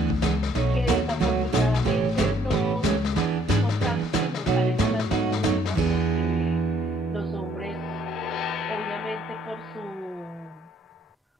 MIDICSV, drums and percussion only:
0, 0, Header, 1, 3, 480
1, 0, Start_track
1, 0, Tempo, 326975
1, 797, Time_signature, 4, 2, 24, 8
1, 16365, End_track
2, 0, Start_track
2, 0, Title_t, "Cymbal swell"
2, 8778, Note_on_c, 9, 59, 50
2, 12208, Note_off_c, 9, 59, 0
2, 16365, End_track
3, 0, Start_track
3, 0, Title_t, "Drums"
3, 149, Note_on_c, 9, 36, 66
3, 296, Note_off_c, 9, 36, 0
3, 327, Note_on_c, 9, 38, 78
3, 327, Note_on_c, 9, 44, 63
3, 329, Note_on_c, 9, 36, 27
3, 474, Note_off_c, 9, 38, 0
3, 474, Note_off_c, 9, 44, 0
3, 475, Note_off_c, 9, 36, 0
3, 628, Note_on_c, 9, 38, 40
3, 775, Note_off_c, 9, 38, 0
3, 806, Note_on_c, 9, 25, 50
3, 806, Note_on_c, 9, 38, 42
3, 811, Note_on_c, 9, 36, 23
3, 953, Note_off_c, 9, 38, 0
3, 957, Note_off_c, 9, 36, 0
3, 1290, Note_on_c, 9, 36, 17
3, 1291, Note_on_c, 9, 38, 74
3, 1291, Note_on_c, 9, 44, 65
3, 1436, Note_off_c, 9, 36, 0
3, 1437, Note_off_c, 9, 38, 0
3, 1437, Note_off_c, 9, 44, 0
3, 1599, Note_on_c, 9, 38, 42
3, 1746, Note_off_c, 9, 38, 0
3, 1772, Note_on_c, 9, 36, 26
3, 1781, Note_off_c, 9, 25, 0
3, 1781, Note_on_c, 9, 25, 54
3, 1781, Note_on_c, 9, 38, 50
3, 1919, Note_off_c, 9, 36, 0
3, 1927, Note_off_c, 9, 38, 0
3, 2250, Note_on_c, 9, 36, 22
3, 2259, Note_on_c, 9, 38, 78
3, 2259, Note_on_c, 9, 44, 62
3, 2397, Note_off_c, 9, 36, 0
3, 2406, Note_off_c, 9, 38, 0
3, 2406, Note_off_c, 9, 44, 0
3, 2559, Note_on_c, 9, 38, 39
3, 2706, Note_off_c, 9, 38, 0
3, 2724, Note_off_c, 9, 25, 0
3, 2724, Note_on_c, 9, 25, 50
3, 2724, Note_on_c, 9, 38, 41
3, 2726, Note_on_c, 9, 36, 26
3, 2871, Note_off_c, 9, 38, 0
3, 2873, Note_off_c, 9, 36, 0
3, 3204, Note_on_c, 9, 38, 73
3, 3204, Note_on_c, 9, 44, 62
3, 3205, Note_on_c, 9, 36, 26
3, 3351, Note_off_c, 9, 36, 0
3, 3351, Note_off_c, 9, 38, 0
3, 3351, Note_off_c, 9, 44, 0
3, 3677, Note_off_c, 9, 25, 0
3, 3677, Note_on_c, 9, 25, 50
3, 3677, Note_on_c, 9, 38, 53
3, 3682, Note_on_c, 9, 36, 23
3, 3824, Note_off_c, 9, 38, 0
3, 3829, Note_off_c, 9, 36, 0
3, 4164, Note_on_c, 9, 36, 22
3, 4164, Note_on_c, 9, 38, 77
3, 4164, Note_on_c, 9, 44, 68
3, 4310, Note_off_c, 9, 38, 0
3, 4310, Note_off_c, 9, 44, 0
3, 4311, Note_off_c, 9, 36, 0
3, 4471, Note_on_c, 9, 38, 40
3, 4617, Note_off_c, 9, 38, 0
3, 4640, Note_off_c, 9, 25, 0
3, 4640, Note_on_c, 9, 25, 45
3, 4640, Note_on_c, 9, 38, 47
3, 4643, Note_on_c, 9, 36, 19
3, 4787, Note_off_c, 9, 38, 0
3, 4790, Note_off_c, 9, 36, 0
3, 5123, Note_on_c, 9, 36, 20
3, 5133, Note_on_c, 9, 38, 69
3, 5133, Note_on_c, 9, 44, 55
3, 5270, Note_off_c, 9, 36, 0
3, 5279, Note_off_c, 9, 38, 0
3, 5279, Note_off_c, 9, 44, 0
3, 5417, Note_on_c, 9, 38, 41
3, 5564, Note_off_c, 9, 38, 0
3, 5598, Note_on_c, 9, 36, 20
3, 5600, Note_off_c, 9, 25, 0
3, 5600, Note_on_c, 9, 25, 54
3, 5600, Note_on_c, 9, 38, 52
3, 5745, Note_off_c, 9, 36, 0
3, 5747, Note_off_c, 9, 38, 0
3, 6072, Note_on_c, 9, 38, 77
3, 6072, Note_on_c, 9, 44, 70
3, 6075, Note_on_c, 9, 36, 22
3, 6219, Note_off_c, 9, 38, 0
3, 6219, Note_off_c, 9, 44, 0
3, 6222, Note_off_c, 9, 36, 0
3, 6377, Note_on_c, 9, 38, 40
3, 6524, Note_off_c, 9, 38, 0
3, 6546, Note_off_c, 9, 25, 0
3, 6546, Note_on_c, 9, 25, 50
3, 6546, Note_on_c, 9, 38, 43
3, 6552, Note_on_c, 9, 36, 24
3, 6693, Note_off_c, 9, 38, 0
3, 6699, Note_off_c, 9, 36, 0
3, 7031, Note_on_c, 9, 36, 23
3, 7031, Note_on_c, 9, 38, 70
3, 7031, Note_on_c, 9, 44, 63
3, 7178, Note_off_c, 9, 36, 0
3, 7178, Note_off_c, 9, 38, 0
3, 7178, Note_off_c, 9, 44, 0
3, 7330, Note_on_c, 9, 38, 43
3, 7477, Note_off_c, 9, 38, 0
3, 7502, Note_off_c, 9, 25, 0
3, 7502, Note_on_c, 9, 25, 51
3, 7502, Note_on_c, 9, 38, 51
3, 7507, Note_on_c, 9, 36, 20
3, 7649, Note_off_c, 9, 38, 0
3, 7654, Note_off_c, 9, 36, 0
3, 7811, Note_on_c, 9, 38, 37
3, 7958, Note_off_c, 9, 38, 0
3, 7983, Note_on_c, 9, 38, 73
3, 7983, Note_on_c, 9, 44, 66
3, 7991, Note_on_c, 9, 36, 22
3, 8130, Note_off_c, 9, 38, 0
3, 8130, Note_off_c, 9, 44, 0
3, 8138, Note_off_c, 9, 36, 0
3, 8301, Note_on_c, 9, 38, 40
3, 8448, Note_off_c, 9, 38, 0
3, 8476, Note_on_c, 9, 36, 53
3, 8479, Note_on_c, 9, 49, 63
3, 8623, Note_off_c, 9, 36, 0
3, 8626, Note_off_c, 9, 49, 0
3, 8838, Note_off_c, 9, 25, 0
3, 16365, End_track
0, 0, End_of_file